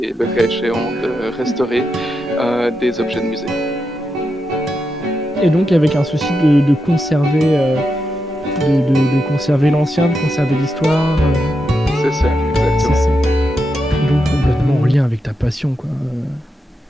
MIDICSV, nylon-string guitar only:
0, 0, Header, 1, 2, 480
1, 0, Start_track
1, 0, Key_signature, 2, "major"
1, 0, Tempo, 684151
1, 158, Time_signature, 4, 2, 24, 8
1, 10481, End_track
2, 0, Start_track
2, 0, Title_t, "Nylon-string guitar"
2, 0, Program_c, 0, 24
2, 151, Note_on_c, 0, 54, 52
2, 160, Note_on_c, 0, 57, 57
2, 167, Note_on_c, 0, 61, 51
2, 174, Note_on_c, 0, 66, 55
2, 509, Note_off_c, 0, 66, 0
2, 513, Note_off_c, 0, 61, 0
2, 515, Note_off_c, 0, 54, 0
2, 517, Note_off_c, 0, 57, 0
2, 517, Note_on_c, 0, 66, 60
2, 522, Note_on_c, 0, 61, 53
2, 525, Note_on_c, 0, 57, 49
2, 530, Note_on_c, 0, 54, 49
2, 531, Note_on_c, 0, 50, 48
2, 991, Note_off_c, 0, 66, 0
2, 994, Note_on_c, 0, 66, 48
2, 997, Note_off_c, 0, 61, 0
2, 1002, Note_off_c, 0, 57, 0
2, 1006, Note_on_c, 0, 61, 40
2, 1016, Note_on_c, 0, 57, 40
2, 1027, Note_off_c, 0, 50, 0
2, 1225, Note_off_c, 0, 66, 0
2, 1228, Note_off_c, 0, 61, 0
2, 1230, Note_off_c, 0, 57, 0
2, 1233, Note_on_c, 0, 66, 54
2, 1236, Note_on_c, 0, 61, 53
2, 1239, Note_on_c, 0, 57, 55
2, 1241, Note_off_c, 0, 54, 0
2, 1244, Note_on_c, 0, 54, 48
2, 1247, Note_on_c, 0, 50, 54
2, 1583, Note_off_c, 0, 54, 0
2, 1591, Note_on_c, 0, 54, 55
2, 1592, Note_off_c, 0, 57, 0
2, 1596, Note_off_c, 0, 66, 0
2, 1597, Note_off_c, 0, 61, 0
2, 1600, Note_on_c, 0, 57, 57
2, 1603, Note_off_c, 0, 50, 0
2, 1606, Note_on_c, 0, 61, 52
2, 1611, Note_on_c, 0, 66, 56
2, 2069, Note_off_c, 0, 54, 0
2, 2072, Note_on_c, 0, 54, 51
2, 2074, Note_off_c, 0, 57, 0
2, 2080, Note_off_c, 0, 61, 0
2, 2083, Note_on_c, 0, 57, 50
2, 2088, Note_on_c, 0, 61, 54
2, 2093, Note_off_c, 0, 66, 0
2, 2096, Note_on_c, 0, 66, 54
2, 2424, Note_off_c, 0, 66, 0
2, 2429, Note_off_c, 0, 61, 0
2, 2433, Note_on_c, 0, 66, 59
2, 2434, Note_off_c, 0, 57, 0
2, 2435, Note_off_c, 0, 54, 0
2, 2437, Note_on_c, 0, 61, 57
2, 2442, Note_on_c, 0, 57, 51
2, 2445, Note_on_c, 0, 54, 45
2, 2449, Note_on_c, 0, 50, 48
2, 2907, Note_off_c, 0, 66, 0
2, 2910, Note_on_c, 0, 66, 49
2, 2914, Note_off_c, 0, 61, 0
2, 2920, Note_off_c, 0, 57, 0
2, 2922, Note_on_c, 0, 61, 43
2, 2932, Note_on_c, 0, 57, 35
2, 2943, Note_off_c, 0, 50, 0
2, 3146, Note_off_c, 0, 66, 0
2, 3150, Note_off_c, 0, 61, 0
2, 3153, Note_off_c, 0, 57, 0
2, 3154, Note_on_c, 0, 66, 61
2, 3159, Note_on_c, 0, 61, 59
2, 3162, Note_off_c, 0, 54, 0
2, 3162, Note_on_c, 0, 57, 58
2, 3165, Note_on_c, 0, 54, 48
2, 3168, Note_on_c, 0, 50, 47
2, 3502, Note_off_c, 0, 54, 0
2, 3510, Note_on_c, 0, 54, 51
2, 3513, Note_off_c, 0, 57, 0
2, 3516, Note_off_c, 0, 66, 0
2, 3519, Note_off_c, 0, 61, 0
2, 3522, Note_on_c, 0, 57, 56
2, 3524, Note_off_c, 0, 50, 0
2, 3526, Note_on_c, 0, 61, 59
2, 3535, Note_on_c, 0, 66, 54
2, 3748, Note_off_c, 0, 54, 0
2, 3751, Note_on_c, 0, 55, 63
2, 3756, Note_off_c, 0, 57, 0
2, 3757, Note_off_c, 0, 66, 0
2, 3759, Note_off_c, 0, 61, 0
2, 3759, Note_on_c, 0, 59, 66
2, 3762, Note_on_c, 0, 62, 74
2, 3766, Note_on_c, 0, 66, 68
2, 4352, Note_off_c, 0, 66, 0
2, 4355, Note_off_c, 0, 55, 0
2, 4355, Note_on_c, 0, 66, 62
2, 4356, Note_off_c, 0, 59, 0
2, 4357, Note_off_c, 0, 62, 0
2, 4360, Note_on_c, 0, 62, 54
2, 4365, Note_on_c, 0, 59, 53
2, 4369, Note_on_c, 0, 55, 49
2, 4832, Note_off_c, 0, 66, 0
2, 4835, Note_on_c, 0, 66, 47
2, 4842, Note_off_c, 0, 59, 0
2, 4845, Note_off_c, 0, 55, 0
2, 4845, Note_off_c, 0, 62, 0
2, 4848, Note_on_c, 0, 62, 41
2, 4859, Note_on_c, 0, 59, 40
2, 5067, Note_off_c, 0, 66, 0
2, 5072, Note_off_c, 0, 62, 0
2, 5075, Note_on_c, 0, 66, 64
2, 5078, Note_off_c, 0, 59, 0
2, 5080, Note_on_c, 0, 62, 57
2, 5087, Note_on_c, 0, 59, 54
2, 5090, Note_on_c, 0, 55, 50
2, 5425, Note_off_c, 0, 55, 0
2, 5433, Note_off_c, 0, 59, 0
2, 5433, Note_on_c, 0, 55, 57
2, 5438, Note_off_c, 0, 66, 0
2, 5440, Note_off_c, 0, 62, 0
2, 5441, Note_on_c, 0, 59, 61
2, 5448, Note_on_c, 0, 62, 64
2, 5455, Note_on_c, 0, 66, 65
2, 5903, Note_off_c, 0, 55, 0
2, 5911, Note_on_c, 0, 55, 51
2, 5912, Note_off_c, 0, 59, 0
2, 5921, Note_on_c, 0, 59, 53
2, 5924, Note_off_c, 0, 62, 0
2, 5926, Note_on_c, 0, 62, 65
2, 5932, Note_off_c, 0, 66, 0
2, 5935, Note_on_c, 0, 66, 58
2, 6268, Note_off_c, 0, 66, 0
2, 6272, Note_off_c, 0, 62, 0
2, 6276, Note_off_c, 0, 55, 0
2, 6276, Note_on_c, 0, 66, 63
2, 6278, Note_off_c, 0, 59, 0
2, 6280, Note_on_c, 0, 62, 57
2, 6286, Note_on_c, 0, 59, 59
2, 6292, Note_on_c, 0, 55, 45
2, 6755, Note_off_c, 0, 66, 0
2, 6758, Note_on_c, 0, 66, 53
2, 6763, Note_off_c, 0, 59, 0
2, 6766, Note_off_c, 0, 55, 0
2, 6769, Note_off_c, 0, 62, 0
2, 6772, Note_on_c, 0, 62, 47
2, 6779, Note_on_c, 0, 59, 38
2, 6989, Note_off_c, 0, 66, 0
2, 6994, Note_off_c, 0, 62, 0
2, 6997, Note_on_c, 0, 66, 68
2, 7001, Note_off_c, 0, 59, 0
2, 7003, Note_on_c, 0, 62, 61
2, 7010, Note_on_c, 0, 59, 56
2, 7015, Note_on_c, 0, 55, 49
2, 7349, Note_off_c, 0, 55, 0
2, 7357, Note_off_c, 0, 59, 0
2, 7357, Note_on_c, 0, 55, 59
2, 7359, Note_off_c, 0, 66, 0
2, 7362, Note_off_c, 0, 62, 0
2, 7366, Note_on_c, 0, 59, 56
2, 7373, Note_on_c, 0, 62, 64
2, 7380, Note_on_c, 0, 66, 64
2, 7838, Note_on_c, 0, 50, 65
2, 7839, Note_off_c, 0, 55, 0
2, 7843, Note_off_c, 0, 59, 0
2, 7843, Note_on_c, 0, 54, 64
2, 7846, Note_on_c, 0, 57, 73
2, 7847, Note_off_c, 0, 62, 0
2, 7850, Note_off_c, 0, 66, 0
2, 7850, Note_on_c, 0, 61, 73
2, 7853, Note_on_c, 0, 66, 75
2, 8185, Note_off_c, 0, 66, 0
2, 8194, Note_on_c, 0, 66, 46
2, 8198, Note_off_c, 0, 61, 0
2, 8199, Note_off_c, 0, 50, 0
2, 8202, Note_off_c, 0, 54, 0
2, 8203, Note_off_c, 0, 57, 0
2, 8206, Note_on_c, 0, 61, 41
2, 8217, Note_on_c, 0, 57, 38
2, 8557, Note_off_c, 0, 66, 0
2, 8560, Note_off_c, 0, 57, 0
2, 8561, Note_on_c, 0, 54, 50
2, 8563, Note_off_c, 0, 61, 0
2, 8569, Note_on_c, 0, 57, 56
2, 8573, Note_on_c, 0, 61, 58
2, 8581, Note_on_c, 0, 66, 58
2, 8788, Note_off_c, 0, 54, 0
2, 8797, Note_off_c, 0, 57, 0
2, 8797, Note_on_c, 0, 54, 50
2, 8803, Note_off_c, 0, 61, 0
2, 8805, Note_on_c, 0, 57, 52
2, 8811, Note_off_c, 0, 66, 0
2, 8812, Note_on_c, 0, 61, 54
2, 8818, Note_on_c, 0, 66, 57
2, 9027, Note_off_c, 0, 54, 0
2, 9036, Note_off_c, 0, 57, 0
2, 9036, Note_on_c, 0, 54, 53
2, 9043, Note_off_c, 0, 61, 0
2, 9044, Note_on_c, 0, 57, 53
2, 9049, Note_off_c, 0, 66, 0
2, 9051, Note_on_c, 0, 61, 55
2, 9059, Note_on_c, 0, 66, 61
2, 9272, Note_off_c, 0, 54, 0
2, 9279, Note_off_c, 0, 57, 0
2, 9280, Note_on_c, 0, 54, 54
2, 9286, Note_off_c, 0, 61, 0
2, 9287, Note_on_c, 0, 57, 50
2, 9290, Note_off_c, 0, 66, 0
2, 9295, Note_on_c, 0, 61, 57
2, 9302, Note_on_c, 0, 66, 68
2, 9759, Note_off_c, 0, 57, 0
2, 9760, Note_on_c, 0, 50, 69
2, 9762, Note_off_c, 0, 54, 0
2, 9765, Note_on_c, 0, 54, 67
2, 9767, Note_off_c, 0, 61, 0
2, 9767, Note_on_c, 0, 57, 69
2, 9771, Note_off_c, 0, 66, 0
2, 9774, Note_on_c, 0, 66, 76
2, 10105, Note_off_c, 0, 66, 0
2, 10114, Note_on_c, 0, 66, 45
2, 10120, Note_off_c, 0, 50, 0
2, 10122, Note_off_c, 0, 54, 0
2, 10123, Note_off_c, 0, 57, 0
2, 10124, Note_on_c, 0, 61, 39
2, 10135, Note_on_c, 0, 57, 35
2, 10474, Note_off_c, 0, 57, 0
2, 10477, Note_off_c, 0, 66, 0
2, 10481, Note_off_c, 0, 61, 0
2, 10481, End_track
0, 0, End_of_file